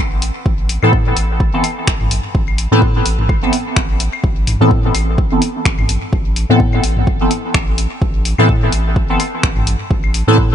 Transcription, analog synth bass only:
0.00 A1
0.46 A1
0.83 A2
1.17 A1
1.53 G1
1.87 A1
2.35 A1
2.72 A2
3.06 A1
3.42 G1
3.76 A1
4.24 A1
4.61 A2
4.95 A1
5.31 G1
5.65 A1
6.13 A1
6.50 A2
6.83 A1
7.20 G1
7.54 A1
8.02 A1
8.38 A2
8.73 A1
9.09 G1
9.43 A1
9.91 A1
10.27 A2

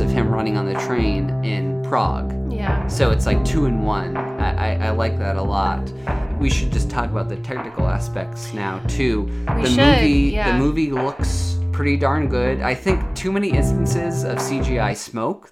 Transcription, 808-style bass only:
Already playing: C2
0.24 C3
0.98 C3
2.04 C2
2.68 C2
2.89 C3
3.01 C2
3.11 C2
3.32 F1
3.75 G#1
3.86 F1
4.39 F2
5.45 C2
6.09 F1
6.30 F2
6.41 F1
6.51 F1
6.72 A#1
7.05 A#2
7.79 A#2
8.85 A#1
9.49 A#1
9.70 A#2
9.82 A#1
9.92 A#1
10.13 F1
10.55 G#1
10.67 F1
11.19 F2
12.26 C2
12.90 F1
13.53 C2
13.86 C3
14.60 C3

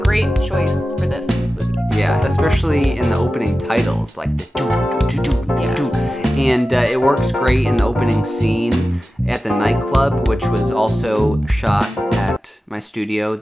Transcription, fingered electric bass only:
0.05 F#1
0.53 F#1
0.98 F#1
1.15 muted fingered electric bass stroke
1.29 A#1
1.60 A#1
1.91 G#1
2.22 F#1
2.53 F1
3.01 F1
3.45 F1
3.63 muted fingered electric bass stroke
3.78 A1
4.25 D2
4.56 muted fingered electric bass stroke
4.70 A#1
5.01 A#1
5.48 A#1
5.93 A#1
6.11 muted fingered electric bass stroke
6.25 D2
6.73 A1
7.03 muted fingered electric bass stroke
7.18 A#1
7.48 G#1
7.96 G#1
8.40 G#1
8.57 muted fingered electric bass stroke
8.72 F2
9.19 B1
9.50 muted fingered electric bass stroke
9.65 A#1
9.95 A#1
10.44 A#1
10.89 A#1
11.06 muted fingered electric bass stroke
11.20 D2
11.67 G1
11.98 muted fingered electric bass stroke
12.12 A#1

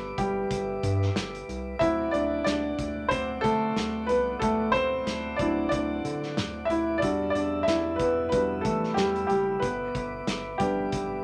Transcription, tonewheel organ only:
Already playing: B4 E5 D6
1.81 D5 F#5
7.03 D5 E5 E6
9.63 B4 D6

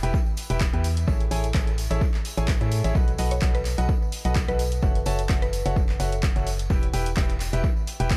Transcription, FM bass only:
0.03 E1
0.50 E1
0.74 E2
1.08 A1
1.31 A1
1.55 A1
1.91 A1
2.38 A1
2.61 A2
2.84 A1
2.95 B1
3.19 B1
3.42 B1
3.78 B1
4.25 B1
4.48 B1
4.83 F#1
5.06 F#1
5.30 F#1
5.66 F#1
6.00 F#1
6.36 F#1
6.70 E1
6.94 E1
7.17 E1
7.53 E1
8.00 E1

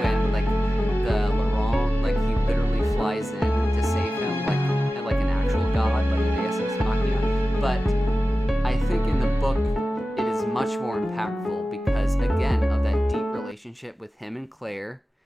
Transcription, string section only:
Already playing: F#3 C#4 A4 G#5
1.73 D3 A3 F#4
3.42 C#3 C#4 F4 G#5
5.11 F#3 A4 G#5
8.49 D3 A3 F#4

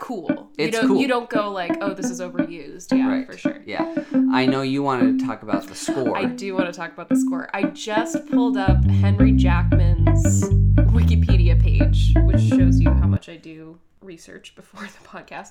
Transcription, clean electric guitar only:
0.29 D4
0.82 C4
1.35 D4
1.70 E4
1.87 D4
2.04 B3
2.39 D4
2.92 C4
3.45 D4
3.79 E4
3.97 D4
4.14 C4
4.48 D4
5.01 C4
5.53 D4
5.88 E4
6.06 D4
6.23 B3
6.59 D4
7.11 C4
7.63 D4
7.97 E4
8.14 D4
8.33 C4
8.68 D4
9.20 C4
9.72 D4
10.07 E4
10.25 D4
10.42 G3
10.78 D4
11.29 muted clean electric guitar stroke
11.81 D4
12.16 E4
12.34 D4
12.52 C4
12.86 D4

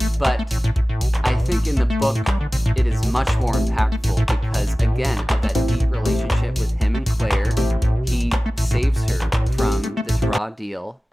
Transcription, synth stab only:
3.53 A3 C4 E4 G4
5.55 A3 C4 E4 G4
6.05 A3 C4 E4 G4
7.57 A3 C4 E4 G4
9.58 A3 C4 E4 G4
10.22 A3 C4 E4 G4

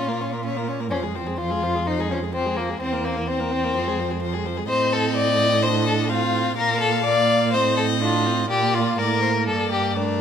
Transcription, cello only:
Already playing: A#2
0.91 F2
2.81 E2
3.75 F2
4.69 A2
6.57 A#2
7.53 A2
8.50 A#2
8.98 A2
9.47 G2

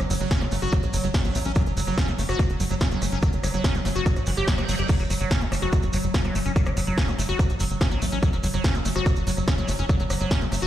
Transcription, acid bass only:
0.10 F#3
0.21 F#3
0.31 C#4
0.41 F#3
0.52 A3
0.62 F#4
0.73 F#3
0.93 F#3
1.04 F#3
1.14 C#4
1.25 F#3
1.35 A3
1.46 C#4
1.56 F#3
1.77 F#3
1.87 F#3
1.98 C#4
2.08 F#3
2.19 A3
2.29 F#4
2.39 F#3
2.60 F#3
2.71 F#3
2.81 C#4
2.91 F#3
3.02 A3
3.12 C#4
3.23 F#3
3.44 F#3
3.54 F#3
3.64 C#4
3.75 F#3
3.85 A3
3.96 F#4
4.06 F#3
4.27 E3
4.37 G4
4.48 F#3
4.58 F#3
4.68 F#3
4.79 G4
4.89 F#3
5.00 F#3
5.10 F#3
5.21 F#3
5.31 C#4
5.41 F#3
5.52 A3
5.62 F#4
5.73 F#3
5.93 F#3
6.14 C#4
6.25 F#3
6.35 A3
6.46 C#4
6.56 F#3
6.66 F#3
6.77 F#3
6.87 F#3
6.98 C#4
7.08 F#3
7.18 A3
7.29 F#4
7.39 F#3
7.60 F#3
7.81 C#4
7.91 F#3
8.02 A3
8.12 C#4
8.23 F#3
8.33 F#3
8.43 F#3
8.54 F#3
8.64 C#4
8.75 F#3
8.85 A3
8.96 F#4
9.06 F#3
9.27 F#3
9.48 C#4
9.58 F#3
9.69 A3
9.79 C#4
9.89 F#3
10.00 F#3
10.10 F#3
10.21 F#3
10.31 C#4
10.41 F#3
10.52 A3
10.62 F#4

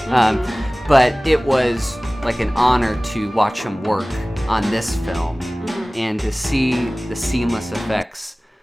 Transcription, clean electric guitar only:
Already playing: G2
0.19 F3
0.47 D4
0.71 A#3
0.98 D4
1.24 A#3
1.51 F3
1.77 D4
2.02 A#2
2.28 F3
2.54 D4
2.80 A#3
3.05 D4
3.32 A#3
3.58 F3
3.84 D4
4.09 A2 E3 A3
4.36 A#2 F3 A#3
4.87 E3 B3 E4
5.16 A2 E3
5.40 F3 C4 F4
6.44 A2 E3 A3
7.22 F3 C4 F4
7.73 A2 E3 A3

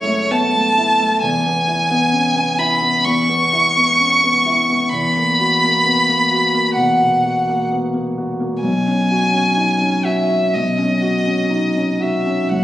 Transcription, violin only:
Already playing: C#5
0.31 A5
1.22 G#5
2.58 B5
3.04 C#6
4.89 B5
6.75 F#5
8.63 G#5
10.05 E5
10.54 D#5
12.01 E5
12.53 F#5

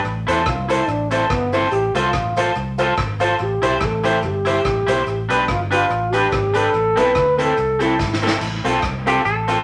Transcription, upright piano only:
0.27 E4 A4 C5
0.69 E4 A4 C5
1.11 E4 A4 C5
1.52 E4 A4 C5
1.95 F4 A4 C5
2.37 F4 A4 C5
2.78 F4 A4 C5
2.98 A4 C5
3.20 F4 A4 C5
3.62 E4 G4 C5
4.04 E4 G4 C5
4.46 E4 G4 C5
4.88 E4 G4 C5
5.29 D4 G4 B4
5.71 D4 G4 B4
6.13 D4 G4 B4
6.32 G4 B4
6.55 D4 G4 B4
6.96 C4 E4 A4
7.38 C4 E4 A4
7.81 C4 E4 A4
8.22 C4 E4 A4
8.64 C4 F4 A4
9.06 C4 F4 A4
9.47 C4 F4 A4

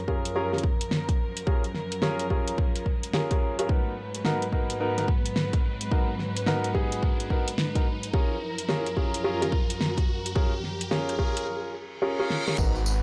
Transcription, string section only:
Already playing: F#2 F3 A#4
3.69 G#2 F#3 B4
8.13 F#2 F3 A#4
12.58 G#3 F#4 B4

